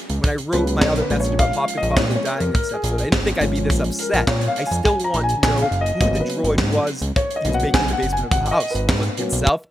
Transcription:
0.10 0.20 C#2 medium
0.10 closed hi-hat medium
0.24 kick loud
0.24 closed hi-hat medium
0.38 closed hi-hat soft
0.52 0.83 C#2 medium
0.52 0.78 F#3 medium
0.52 0.79 A#3 soft
0.52 0.79 B3 soft
0.52 0.79 C#4 medium
0.52 0.80 B4 medium
0.52 closed hi-hat medium
0.67 closed hi-hat medium
0.81 1.02 B1 medium
0.81 1.00 C#5 medium
0.81 kick loud
0.81 snare loud
0.81 clap medium
0.96 closed hi-hat medium
1.01 1.21 B4 medium
1.10 1.52 A#1 loud
1.10 1.93 F3 medium
1.10 1.93 G#3 medium
1.10 1.94 C#4 medium
1.10 closed hi-hat medium
1.20 1.40 C#5 medium
1.24 closed hi-hat soft
1.39 1.79 F5 loud
1.39 kick loud
1.39 closed hi-hat loud
1.53 closed hi-hat medium
1.68 closed hi-hat medium
1.77 1.95 D#5 loud
1.82 1.98 A#1 loud
1.82 closed hi-hat soft
1.97 2.17 A#2 loud
1.97 2.23 F3 soft
1.97 2.23 G#3 soft
1.97 2.23 C#4 medium
1.97 2.02 C#5 medium
1.97 kick loud
1.97 snare loud
1.97 clap medium
2.11 closed hi-hat soft
2.15 2.36 C#5 medium
2.25 closed hi-hat medium
2.35 2.52 A#4 medium
2.40 2.51 F2 medium
2.40 closed hi-hat medium
2.54 2.72 A#4 medium
2.54 kick loud
2.54 closed hi-hat medium
2.69 closed hi-hat soft
2.73 3.27 G#4 medium
2.83 3.04 A#1 medium
2.83 closed hi-hat medium
2.98 closed hi-hat medium
3.12 3.33 G#1 medium
3.12 kick loud
3.12 snare loud
3.12 clap medium
3.27 closed hi-hat medium
3.40 3.72 G#1 medium
3.40 5.68 F3 medium
3.40 5.68 G#3 medium
3.40 5.68 C#4 medium
3.40 closed hi-hat medium
3.56 closed hi-hat soft
3.70 3.91 A#1 loud
3.70 kick loud
3.70 closed hi-hat medium
3.84 closed hi-hat soft
3.99 4.29 A#4 medium
3.99 closed hi-hat medium
4.13 4.24 A#1 loud
4.13 closed hi-hat medium
4.27 4.48 A#2 loud
4.27 4.48 C#5 medium
4.27 kick loud
4.27 snare loud
4.27 clap medium
4.41 closed hi-hat medium
4.48 4.67 F5 medium
4.56 closed hi-hat medium
4.66 4.84 G#5 medium
4.71 4.81 F2 medium
4.71 closed hi-hat medium
4.85 5.05 G#5 loud
4.85 kick loud
4.85 closed hi-hat medium
5.00 closed hi-hat medium
5.04 5.22 A#5 loud
5.14 5.35 A#1 medium
5.14 closed hi-hat medium
5.23 5.41 G#5 medium
5.29 closed hi-hat soft
5.43 5.64 A#1 medium
5.43 5.63 G#5 medium
5.43 kick loud
5.43 snare loud
5.43 clap medium
5.58 closed hi-hat medium
5.62 5.82 F5 loud
5.71 5.92 F#1 medium
5.71 closed hi-hat medium
5.81 5.99 D#5 medium
5.86 closed hi-hat soft
6.00 6.21 G#1 loud
6.00 6.83 F#3 medium
6.00 6.83 A#3 medium
6.00 6.83 B3 soft
6.00 6.84 C#4 medium
6.00 6.21 D#5 medium
6.00 kick loud
6.00 closed hi-hat loud
6.15 closed hi-hat soft
6.20 6.47 B4 medium
6.30 closed hi-hat medium
6.43 6.60 G#1 medium
6.43 closed hi-hat medium
6.58 6.79 G#2 loud
6.58 kick loud
6.58 snare loud
6.58 clap medium
6.72 closed hi-hat medium
6.87 closed hi-hat medium
7.01 7.12 C#2 medium
7.01 closed hi-hat medium
7.16 7.36 C#5 loud
7.16 kick loud
7.16 closed hi-hat medium
7.31 closed hi-hat medium
7.36 7.56 D#5 medium
7.45 7.65 B1 medium
7.45 7.71 F#3 soft
7.45 7.71 A#3 soft
7.45 7.71 B3 soft
7.45 7.71 C#4 medium
7.45 closed hi-hat medium
7.54 7.74 F#5 loud
7.60 closed hi-hat medium
7.74 7.94 B1 medium
7.74 7.94 G#5 loud
7.74 kick loud
7.74 snare loud
7.74 clap medium
7.88 closed hi-hat medium
7.93 8.13 F#5 medium
8.02 8.23 F#1 medium
8.02 closed hi-hat medium
8.13 8.18 G#5 loud
8.17 closed hi-hat soft
8.31 8.52 G#1 loud
8.31 8.52 F#5 loud
8.31 kick loud
8.31 closed hi-hat loud
8.46 closed hi-hat medium
8.51 8.71 D#5 medium
8.60 closed hi-hat medium
8.71 8.90 G#1 medium
8.71 9.24 B4 medium
8.75 closed hi-hat medium
8.89 9.10 G#2 medium
8.89 kick loud
8.89 snare loud
8.89 clap medium
9.03 closed hi-hat soft
9.17 9.49 F#3 medium
9.17 9.49 A#3 soft
9.17 9.49 B3 medium
9.17 9.49 C#4 medium
9.17 closed hi-hat medium
9.32 9.43 B1 medium
9.32 closed hi-hat medium

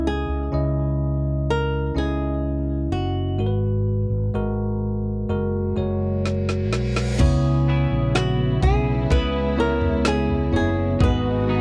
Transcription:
0.00 0.25 C#2 medium
0.00 0.97 C#3 soft
0.00 0.48 C#4 medium
0.00 0.48 E4 soft
0.00 0.49 D#5 medium
0.07 1.45 G#4 medium
0.28 0.51 C#2 medium
0.52 1.92 C#2 medium
0.52 1.88 C#4 medium
0.52 1.89 E4 medium
0.52 1.89 D#5 medium
1.50 1.98 A#4 medium
1.95 2.87 C#2 medium
1.95 3.31 C#4 soft
1.95 3.32 E4 soft
1.95 2.92 G#4 medium
1.95 3.32 D#5 medium
2.90 3.39 F#1 medium
2.90 4.78 F#4 medium
3.38 4.06 G#1 medium
3.38 4.78 G#2 soft
3.38 4.29 G#3 medium
3.38 4.29 F#4 medium
3.38 3.46 A#4 soft
3.46 4.33 B4 medium
4.10 4.32 G#1 medium
4.34 5.26 G#1 medium
4.34 5.28 G#3 medium
4.34 5.28 F#4 medium
4.34 5.29 A#4 medium
5.29 5.74 F#1 medium
5.29 5.75 G#3 medium
5.29 5.75 F#4 medium
5.29 5.75 A#4 medium
5.29 reverse cymbal medium
5.76 6.72 F#1 medium
5.76 7.12 G#3 medium
5.76 7.13 F#4 medium
5.76 7.13 C#5 medium
6.26 snare soft
6.49 snare soft
6.72 7.17 B1 medium
6.72 snare medium
6.96 snare medium
7.19 7.87 C#2 medium
7.19 8.59 C#3 medium
7.19 10.97 C#3 medium
7.19 11.01 C#3 medium
7.19 11.61 G#3 medium
7.19 9.00 B3 medium
7.19 10.97 B3 medium
7.19 9.01 E4 medium
7.19 10.97 E4 medium
7.19 7.69 G#4 medium
7.19 9.01 C#5 medium
7.19 kick loud
7.19 floor tom medium
7.19 crash medium
7.68 9.10 B3 medium
7.68 9.10 E4 medium
7.68 9.12 G#4 medium
7.91 8.59 A#1 medium
8.15 8.63 F#4 medium
8.15 snare medium
8.62 9.07 B1 medium
8.62 9.11 G#4 medium
8.62 kick medium
8.62 floor tom medium
9.10 10.49 C#2 loud
9.10 11.48 B3 medium
9.10 11.11 E4 medium
9.10 11.01 G#4 medium
9.10 9.59 B4 medium
9.10 kick medium
9.57 10.48 B3 medium
9.57 10.48 E4 medium
9.57 10.07 A#4 medium
9.57 10.49 C#5 medium
9.81 floor tom medium
10.05 10.55 G#4 medium
10.05 snare loud
10.29 floor tom medium
10.52 10.97 F#1 medium
10.52 10.98 B3 medium
10.52 10.98 E4 medium
10.52 10.99 C#5 medium
10.52 floor tom medium
10.56 11.03 G#4 medium
11.00 11.61 G#1 medium
11.00 11.61 G#2 medium
11.00 11.61 D#3 medium
11.00 11.61 G#3 medium
11.00 11.61 B3 medium
11.00 11.61 D#4 medium
11.00 11.61 F#4 medium
11.00 11.49 G#4 medium
11.00 11.61 B4 medium
11.00 kick loud
11.00 floor tom medium
11.49 11.61 B3 medium
11.49 11.61 D#4 medium
11.49 11.61 G#4 medium

